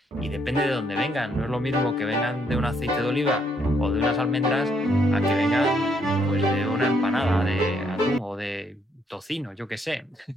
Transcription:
0.16 D2 D3
0.36 D4
0.55 D4 G4 B4
0.76 D5
0.96 D4 G4 B4
1.16 G4
1.34 D2 D3
1.53 D4
1.73 D4 G4 B4
1.93 D5
2.12 D4 G4 B4
2.32 G4
2.50 D2 D3
2.68 C4
2.87 D4 F#4 C5
3.08 C5
3.26 D4 F#4 C5
3.46 D4
3.64 D2 D3
3.83 C4
4.02 D4 F#4 C5
4.23 C5
4.43 A3 D4 F#4 C5
4.65 D4
4.84 G2 B3
5.04 D3
5.23 B3 D4 G4 D5
5.44 D4
5.64 E4 G4 D5
5.84 D4
6.02 G2 D4
6.21 D3 C4
6.43 B3 G4 D5
6.63 D4
6.81 B3 G4 D5
7.02 D4
7.20 F#2 A3
7.39 F#3
7.59 C4 A4 C5 D5
7.80 D4
7.99 B3 A4 C5 D5

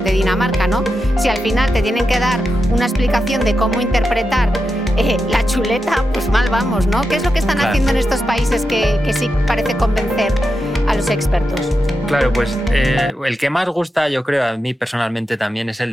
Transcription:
Already playing: G#3 C4 F4 G4 A#4 C5
0.08 F3, finger snap, kick, closed hi-hat
0.21 F3 A#4, closed hi-hat
0.40 F3
0.53 F3 C5, finger snap, kick
0.72 G3, closed hi-hat
0.86 G#3, finger snap, cross-stick, closed hi-hat
1.04 C4, kick
1.17 G#3 F5
1.36 G#3, finger snap
1.50 C4, kick, closed hi-hat
1.54 kick
1.59 kick
1.63 kick
1.68 F4, finger snap, kick
1.71 kick
1.75 kick
1.78 G4, kick
2.00 G3, kick, cross-stick, closed hi-hat
2.14 F3, finger snap, closed hi-hat
2.32 F3, closed hi-hat
2.46 F3, finger snap, kick
2.54 kick
2.63 F3, kick, closed hi-hat
2.70 kick
2.77 F3, closed hi-hat
2.95 G3, finger snap, kick
3.08 G#3 D5
3.27 C4, finger snap, closed hi-hat
3.34 D5
3.40 G#3 C5, kick, cross-stick, closed hi-hat
3.59 G#3
3.72 C4 A#4 C5, finger snap
3.88 F4 G#4, kick
4.04 G4 F5, finger snap, closed hi-hat
4.23 G3
4.37 F3, kick
4.53 F3 D5, finger snap, cross-stick, closed hi-hat
4.69 F3, closed hi-hat
4.87 F3, finger snap, kick, closed hi-hat
4.99 F3 C5
5.19 G3, closed hi-hat
5.31 G#3 C5, finger snap, kick, closed hi-hat
5.51 C4
5.65 G#3, finger snap, closed hi-hat
5.83 G#3, closed hi-hat
5.97 C4, kick, cross-stick, closed hi-hat
6.15 F4, finger snap
6.29 G4, kick
6.46 G3, finger snap
6.61 F3, closed hi-hat
6.78 F3, kick
6.92 F3, finger snap
7.03 finger snap
7.10 F3, finger snap, cross-stick, closed hi-hat
7.24 F3, finger snap, kick, closed hi-hat
7.42 G3, closed hi-hat
7.56 G3
7.74 F3, kick, closed hi-hat
7.76 closed hi-hat
7.78 closed hi-hat
7.80 closed hi-hat
7.82 closed hi-hat
7.84 closed hi-hat
7.86 G#3 A#4, finger snap, kick, closed hi-hat
7.88 G3, closed hi-hat
8.06 G#3
8.20 A#3
8.38 D3, finger snap, kick, closed hi-hat
8.41 closed hi-hat
8.47 closed hi-hat
8.52 D4, cross-stick, closed hi-hat
8.70 F3, finger snap
8.82 D3 D5, kick
9.02 D3
9.16 D3, finger snap, closed hi-hat
9.34 D3, kick
9.48 D3, finger snap
9.66 F3, cross-stick, closed hi-hat
9.80 G#3, kick, closed hi-hat
9.98 A#3, finger snap, closed hi-hat, cowbell
10.09 G#3 C5 D5
10.29 G#3, kick, closed hi-hat
10.36 finger snap
10.42 A#3 D5, closed hi-hat
10.61 D3
10.74 D4 A#4, finger snap, kick
10.93 F3, closed hi-hat
11.07 D3, finger snap, cross-stick, closed hi-hat
11.25 D3, kick
11.39 D3
11.57 D3, finger snap
11.71 D3, kick, closed hi-hat
11.89 F3, finger snap
12.03 G#3
12.21 A#3, kick, cross-stick, closed hi-hat
12.35 G#3, finger snap, closed hi-hat
12.53 G#3, closed hi-hat
12.67 A#3, finger snap, kick
12.85 D3, closed hi-hat
12.97 F4 F5, closed hi-hat

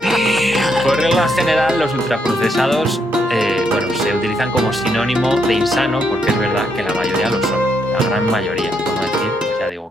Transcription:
Already playing: C2 D#4 G#4
0.00 A#4 C5
0.10 A#4
0.26 riq, frame drum
0.44 riq
0.55 C5, riq, frame drum
0.63 C5
0.72 C5
0.77 C5
0.88 C5
0.94 C5
1.00 C5
1.11 C5, riq, frame drum
1.40 A#4, riq, frame drum
1.69 G#4, riq
1.99 riq, frame drum
2.13 G#4
2.25 G4, riq, frame drum
2.44 riq
2.55 F4, riq
2.72 riq
2.85 C2, riq, frame drum
3.13 F4, riq, frame drum
3.36 C5
3.41 A#4
3.49 A#4
3.58 A#4
3.66 A#4
3.71 A#4, riq, frame drum
3.81 A#4
3.86 A#4, riq
3.90 A#4
3.95 A#4
4.00 G#4, riq, frame drum
4.42 G#4
4.57 G4, riq, frame drum
4.64 F4
4.71 G4
4.86 G4, riq, frame drum
5.15 F4
5.24 F4
5.31 F4
5.36 F4
5.43 F4, riq, frame drum
5.54 F4, riq
5.61 F4
5.72 D#4, riq, frame drum
6.00 G4
6.23 A#4
6.28 C2 G#4, riq, frame drum
6.51 A#4
6.57 G#4, riq, frame drum
6.70 G4
6.78 G#4
6.85 A#4
6.95 A#4
7.04 A#4
7.09 A#4
7.14 A#4, riq, frame drum
7.25 A#4
7.29 A#4, riq
7.43 C5, riq, frame drum
7.85 C5
7.99 A#4, riq, frame drum
8.28 riq, frame drum
8.42 A#4
8.58 G#4, riq
8.64 G#4
8.72 G#4
8.79 G#4
8.86 G#4, riq, frame drum
8.96 G#4
9.02 G#4
9.07 C5
9.13 A#4, frame drum
9.17 riq
9.41 C5
9.46 riq

